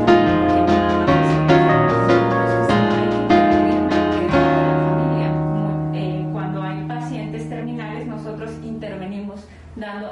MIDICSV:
0, 0, Header, 1, 5, 480
1, 0, Start_track
1, 0, Key_signature, -6, "minor"
1, 0, Tempo, 403497
1, 1285, Time_signature, 4, 2, 24, 8
1, 11527, End_track
2, 0, Start_track
2, 0, Title_t, "Tine electric piano"
2, 0, Program_c, 0, 4
2, 0, Control_c, 0, 64, 127
2, 94, Note_on_c, 0, 56, 41
2, 102, Note_on_c, 0, 63, 40
2, 107, Note_on_c, 0, 65, 47
2, 774, Note_off_c, 0, 56, 0
2, 778, Note_off_c, 0, 63, 0
2, 780, Note_off_c, 0, 65, 0
2, 1301, Control_c, 0, 64, 0
2, 1481, Control_c, 0, 64, 127
2, 1805, Note_on_c, 0, 73, 53
2, 1993, Note_on_c, 0, 54, 42
2, 1997, Note_on_c, 0, 61, 36
2, 2009, Note_on_c, 0, 65, 45
2, 2013, Note_on_c, 0, 75, 75
2, 2018, Note_off_c, 0, 73, 0
2, 2242, Note_off_c, 0, 75, 0
2, 2269, Note_on_c, 0, 70, 52
2, 2483, Note_on_c, 0, 71, 54
2, 2490, Note_off_c, 0, 70, 0
2, 2717, Note_off_c, 0, 71, 0
2, 2754, Note_on_c, 0, 73, 52
2, 3151, Note_off_c, 0, 54, 0
2, 3153, Note_off_c, 0, 61, 0
2, 3159, Note_off_c, 0, 65, 0
2, 3183, Note_on_c, 0, 56, 36
2, 3187, Note_off_c, 0, 73, 0
2, 3188, Note_on_c, 0, 63, 33
2, 3197, Note_on_c, 0, 65, 45
2, 3220, Control_c, 0, 64, 0
2, 3425, Control_c, 0, 64, 127
2, 3512, Note_off_c, 0, 56, 0
2, 3515, Note_off_c, 0, 63, 0
2, 3520, Note_off_c, 0, 65, 0
2, 4149, Note_on_c, 0, 56, 33
2, 4153, Note_on_c, 0, 63, 29
2, 4158, Note_on_c, 0, 65, 36
2, 4372, Note_off_c, 0, 56, 0
2, 4375, Note_off_c, 0, 63, 0
2, 4377, Note_off_c, 0, 65, 0
2, 5139, Control_c, 0, 64, 0
2, 11527, End_track
3, 0, Start_track
3, 0, Title_t, "Nylon-string guitar"
3, 0, Program_c, 1, 24
3, 0, Note_on_c, 1, 46, 52
3, 86, Note_on_c, 1, 56, 54
3, 89, Note_on_c, 1, 63, 63
3, 96, Note_on_c, 1, 65, 68
3, 306, Note_off_c, 1, 46, 0
3, 312, Note_on_c, 1, 53, 54
3, 767, Note_off_c, 1, 63, 0
3, 768, Note_off_c, 1, 56, 0
3, 772, Note_off_c, 1, 65, 0
3, 801, Note_on_c, 1, 56, 53
3, 805, Note_on_c, 1, 63, 51
3, 813, Note_on_c, 1, 65, 56
3, 1245, Note_off_c, 1, 56, 0
3, 1247, Note_off_c, 1, 63, 0
3, 1249, Note_off_c, 1, 65, 0
3, 1254, Note_off_c, 1, 53, 0
3, 1274, Note_on_c, 1, 54, 49
3, 1281, Note_on_c, 1, 51, 53
3, 1283, Note_on_c, 1, 61, 55
3, 1286, Note_on_c, 1, 65, 55
3, 1589, Note_off_c, 1, 54, 0
3, 1591, Note_off_c, 1, 61, 0
3, 1594, Note_off_c, 1, 65, 0
3, 1766, Note_on_c, 1, 54, 51
3, 1772, Note_on_c, 1, 61, 54
3, 1781, Note_on_c, 1, 65, 57
3, 2219, Note_off_c, 1, 51, 0
3, 2237, Note_on_c, 1, 46, 51
3, 2244, Note_off_c, 1, 54, 0
3, 2245, Note_off_c, 1, 61, 0
3, 2246, Note_off_c, 1, 65, 0
3, 2478, Note_on_c, 1, 54, 57
3, 2484, Note_on_c, 1, 61, 56
3, 2493, Note_on_c, 1, 65, 63
3, 3163, Note_off_c, 1, 54, 0
3, 3166, Note_off_c, 1, 61, 0
3, 3170, Note_off_c, 1, 65, 0
3, 3177, Note_off_c, 1, 46, 0
3, 3198, Note_on_c, 1, 46, 52
3, 3200, Note_on_c, 1, 56, 46
3, 3206, Note_on_c, 1, 63, 55
3, 3211, Note_on_c, 1, 65, 57
3, 3883, Note_off_c, 1, 56, 0
3, 3884, Note_off_c, 1, 63, 0
3, 3889, Note_off_c, 1, 65, 0
3, 3919, Note_on_c, 1, 56, 56
3, 3925, Note_on_c, 1, 63, 55
3, 3930, Note_on_c, 1, 65, 64
3, 4138, Note_off_c, 1, 46, 0
3, 4165, Note_on_c, 1, 53, 50
3, 4603, Note_off_c, 1, 56, 0
3, 4607, Note_off_c, 1, 63, 0
3, 4608, Note_off_c, 1, 65, 0
3, 4646, Note_on_c, 1, 56, 48
3, 4653, Note_on_c, 1, 63, 42
3, 4657, Note_on_c, 1, 65, 53
3, 4969, Note_off_c, 1, 56, 0
3, 4970, Note_off_c, 1, 63, 0
3, 4973, Note_off_c, 1, 65, 0
3, 5094, Note_off_c, 1, 53, 0
3, 5099, Note_on_c, 1, 51, 50
3, 5133, Note_on_c, 1, 54, 56
3, 5154, Note_on_c, 1, 61, 60
3, 5173, Note_on_c, 1, 65, 65
3, 10736, Note_off_c, 1, 51, 0
3, 10753, Note_off_c, 1, 54, 0
3, 10764, Note_off_c, 1, 61, 0
3, 10773, Note_off_c, 1, 65, 0
3, 11527, End_track
4, 0, Start_track
4, 0, Title_t, "Upright bass"
4, 0, Program_c, 2, 32
4, 91, Note_on_c, 2, 41, 79
4, 311, Note_off_c, 2, 41, 0
4, 324, Note_on_c, 2, 41, 98
4, 1237, Note_off_c, 2, 41, 0
4, 1291, Note_on_c, 2, 39, 81
4, 1400, Note_off_c, 2, 39, 0
4, 1527, Note_on_c, 2, 39, 79
4, 1972, Note_off_c, 2, 39, 0
4, 2012, Note_on_c, 2, 34, 78
4, 2232, Note_off_c, 2, 34, 0
4, 2245, Note_on_c, 2, 34, 86
4, 3157, Note_off_c, 2, 34, 0
4, 3207, Note_on_c, 2, 34, 79
4, 3317, Note_off_c, 2, 34, 0
4, 3450, Note_on_c, 2, 34, 74
4, 3894, Note_off_c, 2, 34, 0
4, 3929, Note_on_c, 2, 41, 75
4, 4150, Note_off_c, 2, 41, 0
4, 4174, Note_on_c, 2, 41, 88
4, 5082, Note_off_c, 2, 41, 0
4, 5124, Note_on_c, 2, 39, 73
4, 10701, Note_off_c, 2, 39, 0
4, 11527, End_track
5, 0, Start_track
5, 0, Title_t, "Drums"
5, 89, Note_on_c, 9, 36, 23
5, 91, Note_on_c, 9, 37, 55
5, 91, Note_on_c, 9, 38, 23
5, 208, Note_off_c, 9, 36, 0
5, 210, Note_off_c, 9, 37, 0
5, 210, Note_off_c, 9, 38, 0
5, 327, Note_on_c, 9, 36, 55
5, 327, Note_on_c, 9, 38, 23
5, 446, Note_off_c, 9, 36, 0
5, 446, Note_off_c, 9, 38, 0
5, 571, Note_on_c, 9, 38, 22
5, 690, Note_off_c, 9, 38, 0
5, 809, Note_on_c, 9, 37, 55
5, 809, Note_on_c, 9, 38, 22
5, 928, Note_off_c, 9, 37, 0
5, 928, Note_off_c, 9, 38, 0
5, 1050, Note_on_c, 9, 36, 23
5, 1052, Note_on_c, 9, 38, 24
5, 1169, Note_off_c, 9, 36, 0
5, 1171, Note_off_c, 9, 38, 0
5, 1290, Note_on_c, 9, 36, 56
5, 1291, Note_on_c, 9, 38, 23
5, 1408, Note_off_c, 9, 36, 0
5, 1410, Note_off_c, 9, 38, 0
5, 1533, Note_on_c, 9, 38, 24
5, 1652, Note_off_c, 9, 38, 0
5, 1766, Note_on_c, 9, 37, 53
5, 1766, Note_on_c, 9, 38, 22
5, 1885, Note_off_c, 9, 37, 0
5, 1885, Note_off_c, 9, 38, 0
5, 2009, Note_on_c, 9, 36, 21
5, 2010, Note_on_c, 9, 38, 22
5, 2128, Note_off_c, 9, 36, 0
5, 2129, Note_off_c, 9, 38, 0
5, 2242, Note_on_c, 9, 38, 22
5, 2248, Note_on_c, 9, 36, 58
5, 2361, Note_off_c, 9, 38, 0
5, 2367, Note_off_c, 9, 36, 0
5, 2487, Note_on_c, 9, 37, 57
5, 2487, Note_on_c, 9, 38, 22
5, 2606, Note_off_c, 9, 37, 0
5, 2606, Note_off_c, 9, 38, 0
5, 2730, Note_on_c, 9, 38, 21
5, 2849, Note_off_c, 9, 38, 0
5, 2966, Note_on_c, 9, 38, 23
5, 2967, Note_on_c, 9, 36, 25
5, 3085, Note_off_c, 9, 38, 0
5, 3086, Note_off_c, 9, 36, 0
5, 3197, Note_on_c, 9, 37, 56
5, 3197, Note_on_c, 9, 38, 22
5, 3207, Note_on_c, 9, 36, 55
5, 3316, Note_off_c, 9, 37, 0
5, 3316, Note_off_c, 9, 38, 0
5, 3326, Note_off_c, 9, 36, 0
5, 3444, Note_on_c, 9, 38, 23
5, 3563, Note_off_c, 9, 38, 0
5, 3692, Note_on_c, 9, 38, 21
5, 3811, Note_off_c, 9, 38, 0
5, 3931, Note_on_c, 9, 36, 22
5, 3932, Note_on_c, 9, 37, 54
5, 3932, Note_on_c, 9, 38, 21
5, 4050, Note_off_c, 9, 36, 0
5, 4051, Note_off_c, 9, 37, 0
5, 4051, Note_off_c, 9, 38, 0
5, 4170, Note_on_c, 9, 38, 22
5, 4171, Note_on_c, 9, 36, 51
5, 4289, Note_off_c, 9, 38, 0
5, 4290, Note_off_c, 9, 36, 0
5, 4408, Note_on_c, 9, 38, 20
5, 4527, Note_off_c, 9, 38, 0
5, 4647, Note_on_c, 9, 37, 50
5, 4647, Note_on_c, 9, 38, 20
5, 4766, Note_off_c, 9, 37, 0
5, 4766, Note_off_c, 9, 38, 0
5, 4886, Note_on_c, 9, 38, 22
5, 4889, Note_on_c, 9, 36, 24
5, 5005, Note_off_c, 9, 38, 0
5, 5008, Note_off_c, 9, 36, 0
5, 5121, Note_on_c, 9, 49, 54
5, 5126, Note_on_c, 9, 36, 63
5, 5240, Note_off_c, 9, 49, 0
5, 5245, Note_off_c, 9, 36, 0
5, 11527, End_track
0, 0, End_of_file